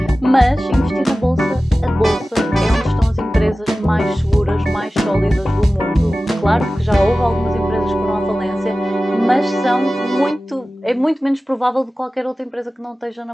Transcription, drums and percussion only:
0.08 kick medium
0.08 closed hi-hat medium
0.08 low conga medium
0.41 kick loud
0.41 closed hi-hat medium
0.41 muted conga soft
0.58 muted conga soft
0.74 kick medium
0.74 closed hi-hat medium
0.74 high conga medium
1.06 snare loud
1.06 clap loud
1.06 closed hi-hat medium
1.06 muted conga soft
1.06 high conga medium
1.39 open hi-hat medium
1.39 low conga medium
1.72 kick loud
1.72 closed hi-hat loud
2.05 open hi-hat medium
2.36 snare loud
2.36 clap loud
2.36 closed hi-hat loud
2.36 muted conga soft
2.36 high conga medium
2.54 muted conga soft
2.69 kick medium
2.69 closed hi-hat medium
2.69 low conga medium
3.02 kick loud
3.02 closed hi-hat medium
3.02 muted conga soft
3.19 muted conga soft
3.34 kick medium
3.34 closed hi-hat medium
3.34 high conga medium
3.67 snare loud
3.67 clap medium
3.67 closed hi-hat medium
3.67 muted conga soft
3.67 high conga medium
3.84 muted conga soft
4.00 open hi-hat medium
4.00 low conga medium
4.33 kick loud
4.33 closed hi-hat medium
4.33 low conga medium
4.49 muted conga soft
4.66 open hi-hat medium
4.97 snare loud
4.97 clap loud
4.97 closed hi-hat loud
4.97 muted conga soft
4.97 high conga medium
4.99 clap loud
5.30 kick medium
5.30 open hi-hat medium
5.30 low conga medium
5.63 kick loud
5.63 closed hi-hat loud
5.63 muted conga soft
5.95 kick medium
5.95 open hi-hat medium
5.95 high conga medium
6.27 snare loud
6.27 clap medium
6.27 closed hi-hat medium
6.27 high conga medium
6.30 clap medium
6.60 open hi-hat medium
6.60 low conga medium
6.92 kick loud
6.92 clap medium
6.92 crash medium
6.92 high conga medium

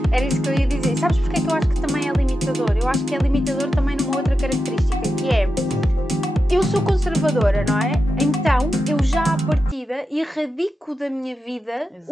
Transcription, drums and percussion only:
0.04 kick loud
0.18 closed hi-hat soft
0.31 open hi-hat medium
0.44 closed hi-hat soft
0.57 kick loud
0.71 closed hi-hat soft
0.83 open hi-hat medium
0.97 closed hi-hat medium
1.10 kick loud
1.36 open hi-hat medium
1.50 closed hi-hat medium
1.62 kick loud
1.76 closed hi-hat soft
1.89 open hi-hat medium
2.02 closed hi-hat soft
2.15 kick loud
2.29 closed hi-hat soft
2.41 open hi-hat medium
2.55 closed hi-hat soft
2.68 kick loud
2.81 closed hi-hat soft
2.94 open hi-hat medium
3.08 closed hi-hat soft
3.20 kick loud
3.47 open hi-hat medium
3.60 closed hi-hat soft
3.73 kick loud
3.99 open hi-hat medium
4.13 closed hi-hat soft
4.13 low woodblock medium
4.25 kick loud
4.39 closed hi-hat soft
4.52 open hi-hat medium
4.66 closed hi-hat soft
4.78 kick loud
4.92 closed hi-hat soft
4.92 low woodblock medium
5.04 open hi-hat medium
5.18 closed hi-hat soft
5.31 kick loud
5.57 open hi-hat medium
5.71 closed hi-hat soft
5.71 mid tom medium
5.83 kick loud
6.10 open hi-hat medium
6.23 closed hi-hat soft
6.23 low woodblock medium
6.36 kick loud
6.50 closed hi-hat soft
6.62 mid tom medium
6.62 open hi-hat medium
6.76 closed hi-hat soft
6.76 mid tom medium
6.89 kick loud
7.02 closed hi-hat soft
7.15 open hi-hat medium
7.29 closed hi-hat soft
7.41 kick loud
7.55 mid tom medium
7.67 open hi-hat medium
7.81 closed hi-hat soft
7.81 low woodblock medium
7.94 kick loud
8.20 open hi-hat medium
8.34 closed hi-hat soft
8.34 low woodblock medium
8.46 kick loud
8.60 closed hi-hat soft
8.73 open hi-hat medium
8.86 closed hi-hat soft
8.99 kick loud
9.13 closed hi-hat soft
9.13 low woodblock medium
9.25 open hi-hat medium
9.39 closed hi-hat soft
9.52 kick loud

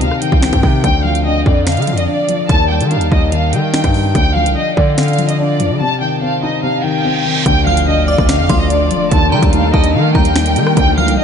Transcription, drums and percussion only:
0.01 closed hi-hat medium
0.11 cross-stick medium
0.22 closed hi-hat medium
0.32 kick medium
0.42 finger snap medium
0.42 snare loud
0.53 kick medium
0.53 closed hi-hat medium
0.63 kick loud
0.84 kick loud
0.84 closed hi-hat medium
1.15 closed hi-hat medium
1.46 kick loud
1.67 finger snap medium
1.67 snare loud
1.67 closed hi-hat medium
1.72 closed hi-hat medium
1.77 closed hi-hat medium
1.82 closed hi-hat soft
1.87 closed hi-hat medium
1.98 closed hi-hat medium
2.29 closed hi-hat medium
2.49 kick loud
2.49 closed hi-hat medium
2.81 closed hi-hat medium
2.91 closed hi-hat soft
3.01 closed hi-hat medium
3.12 kick loud
3.32 closed hi-hat medium
3.53 closed hi-hat medium
3.74 finger snap medium
3.74 snare loud
3.84 kick medium
3.84 closed hi-hat medium
3.94 open hi-hat medium
4.15 kick loud
4.15 closed hi-hat medium
4.46 closed hi-hat medium
4.77 kick medium
4.98 finger snap medium
4.98 snare loud
4.98 closed hi-hat medium
5.03 closed hi-hat medium
5.08 closed hi-hat medium
5.13 closed hi-hat soft
5.18 closed hi-hat medium
5.29 closed hi-hat medium
5.60 closed hi-hat medium
7.46 kick loud
7.46 closed hi-hat medium
7.77 closed hi-hat medium
8.18 kick loud
8.29 finger snap medium
8.29 snare loud
8.29 closed hi-hat medium
8.49 kick medium
8.49 closed hi-hat medium
8.70 closed hi-hat medium
8.91 closed hi-hat medium
9.11 kick loud
9.11 closed hi-hat medium
9.43 kick loud
9.43 closed hi-hat medium
9.53 closed hi-hat medium
9.74 kick loud
9.84 closed hi-hat medium
10.15 kick medium
10.25 closed hi-hat medium
10.36 finger snap medium
10.36 snare loud
10.46 closed hi-hat medium
10.56 closed hi-hat medium
10.67 cross-stick loud
10.77 kick loud
10.77 closed hi-hat medium
11.08 closed hi-hat medium

